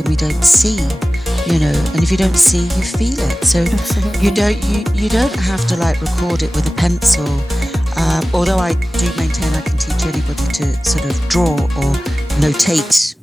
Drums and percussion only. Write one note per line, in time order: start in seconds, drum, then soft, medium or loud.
0.06 kick loud
0.06 closed hi-hat medium
0.06 shaker medium
0.18 snare medium
0.18 closed hi-hat soft
0.30 open hi-hat loud
0.30 claves medium
0.30 shaker medium
0.42 closed hi-hat medium
0.54 kick loud
0.54 snare loud
0.54 closed hi-hat medium
0.54 shaker loud
0.66 closed hi-hat soft
0.78 open hi-hat loud
0.78 claves medium
0.78 shaker medium
0.90 closed hi-hat medium
1.02 kick loud
1.02 closed hi-hat medium
1.02 shaker loud
1.14 snare soft
1.14 closed hi-hat soft
1.14 claves medium
1.26 open hi-hat loud
1.26 open hi-hat medium
1.38 closed hi-hat medium
1.49 kick loud
1.49 snare loud
1.49 closed hi-hat medium
1.49 shaker medium
1.62 closed hi-hat soft
1.62 claves medium
1.74 snare soft
1.74 open hi-hat loud
1.74 shaker medium
1.86 closed hi-hat medium
1.98 kick loud
1.98 closed hi-hat medium
1.98 claves medium
1.98 shaker medium
2.10 snare soft
2.10 closed hi-hat soft
2.22 open hi-hat loud
2.22 shaker medium
2.34 snare soft
2.34 closed hi-hat medium
2.46 kick loud
2.46 snare loud
2.46 closed hi-hat medium
2.46 claves medium
2.46 shaker medium
2.58 snare soft
2.58 closed hi-hat soft
2.70 open hi-hat loud
2.70 shaker medium
2.82 closed hi-hat medium
2.82 claves medium
2.94 kick loud
2.94 closed hi-hat medium
2.94 shaker medium
3.06 closed hi-hat soft
3.18 open hi-hat loud
3.18 shaker medium
3.30 snare medium
3.30 closed hi-hat medium
3.30 claves medium
3.42 kick loud
3.42 snare loud
3.42 closed hi-hat medium
3.42 shaker medium
3.54 closed hi-hat soft
3.66 open hi-hat loud
3.66 claves medium
3.66 shaker medium
3.78 closed hi-hat medium
3.90 kick loud
3.90 closed hi-hat medium
3.90 shaker medium
4.02 snare soft
4.02 closed hi-hat soft
4.14 open hi-hat loud
4.14 claves medium
4.14 shaker medium
4.26 closed hi-hat medium
4.38 kick loud
4.38 snare loud
4.38 closed hi-hat medium
4.38 shaker medium
4.50 closed hi-hat soft
4.50 claves medium
4.62 open hi-hat loud
4.62 shaker medium
4.74 closed hi-hat medium
4.86 kick loud
4.86 closed hi-hat medium
4.86 shaker loud
4.98 snare soft
4.98 closed hi-hat soft
4.98 claves medium
5.09 open hi-hat medium
5.09 open hi-hat loud
5.22 closed hi-hat medium
5.34 kick loud
5.34 snare loud
5.34 closed hi-hat medium
5.34 claves medium
5.34 shaker medium
5.46 closed hi-hat soft
5.58 snare soft
5.58 open hi-hat loud
5.58 shaker medium
5.70 closed hi-hat medium
5.82 kick loud
5.82 closed hi-hat medium
5.82 shaker medium
5.94 snare soft
5.94 closed hi-hat soft
5.94 claves medium
6.06 open hi-hat loud
6.06 shaker medium
6.18 snare soft
6.18 closed hi-hat medium
6.29 kick loud
6.29 snare loud
6.29 closed hi-hat medium
6.29 claves medium
6.29 shaker medium
6.42 snare soft
6.42 closed hi-hat soft
6.54 open hi-hat loud
6.54 shaker medium
6.66 closed hi-hat medium
6.78 kick loud
6.78 closed hi-hat medium
6.78 claves medium
6.78 shaker medium
6.90 closed hi-hat soft
7.02 open hi-hat loud
7.02 shaker medium
7.14 snare medium
7.14 closed hi-hat medium
7.14 claves medium
7.26 kick loud
7.26 snare loud
7.26 closed hi-hat medium
7.26 shaker medium
7.38 closed hi-hat soft
7.50 open hi-hat loud
7.50 shaker medium
7.62 closed hi-hat medium
7.62 claves medium
7.74 kick loud
7.74 closed hi-hat medium
7.74 shaker medium
7.85 snare soft
7.85 closed hi-hat soft
7.98 open hi-hat loud
7.98 claves medium
7.98 shaker medium
8.10 closed hi-hat medium
8.21 kick loud
8.21 snare loud
8.21 closed hi-hat medium
8.21 shaker medium
8.34 closed hi-hat soft
8.45 open hi-hat loud
8.45 claves medium
8.45 shaker medium
8.58 closed hi-hat medium
8.70 kick loud
8.70 closed hi-hat medium
8.70 shaker medium
8.82 snare soft
8.82 closed hi-hat soft
8.82 claves medium
8.94 open hi-hat loud
8.94 open hi-hat medium
9.06 closed hi-hat medium
9.18 kick loud
9.18 snare loud
9.18 closed hi-hat medium
9.18 shaker medium
9.30 closed hi-hat soft
9.30 claves medium
9.42 snare medium
9.42 open hi-hat loud
9.42 shaker medium
9.54 closed hi-hat medium
9.66 kick loud
9.66 closed hi-hat medium
9.66 claves medium
9.66 shaker medium
9.78 snare soft
9.78 closed hi-hat soft
9.90 open hi-hat loud
9.90 shaker medium
10.02 snare soft
10.02 closed hi-hat medium
10.13 kick loud
10.13 snare loud
10.13 closed hi-hat medium
10.13 claves medium
10.13 shaker medium
10.26 snare soft
10.26 closed hi-hat soft
10.38 open hi-hat loud
10.38 shaker medium
10.50 closed hi-hat medium
10.50 claves medium
10.62 kick loud
10.62 closed hi-hat medium
10.62 shaker medium
10.74 closed hi-hat soft
10.85 open hi-hat loud
10.85 shaker medium
10.98 snare medium
10.98 closed hi-hat medium
10.98 claves medium
11.10 kick loud
11.10 snare loud
11.10 closed hi-hat medium
11.10 shaker medium
11.22 closed hi-hat soft
11.34 open hi-hat loud
11.34 claves medium
11.34 shaker medium
11.46 closed hi-hat medium
11.58 kick loud
11.58 closed hi-hat medium
11.58 shaker medium
11.70 snare soft
11.70 closed hi-hat soft
11.82 open hi-hat loud
11.82 claves medium
11.82 shaker medium
11.94 closed hi-hat medium
12.06 kick loud
12.06 snare loud
12.06 closed hi-hat medium
12.06 shaker medium
12.18 closed hi-hat soft
12.18 claves medium
12.30 snare loud
12.30 open hi-hat loud
12.30 shaker medium
12.42 snare loud
12.42 closed hi-hat medium
12.42 shaker medium
12.54 snare loud
12.54 closed hi-hat medium
12.54 shaker medium
12.65 snare loud
12.65 closed hi-hat soft
12.65 claves medium
12.65 shaker medium
12.78 snare loud
12.78 open hi-hat loud
12.78 shaker medium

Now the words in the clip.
and we don't see." You know and if you don't see you feel it so Absolutely. you don't you you don't have to like record it with a pencil um, although i do maintain i can teach anybody to sort of draw or notate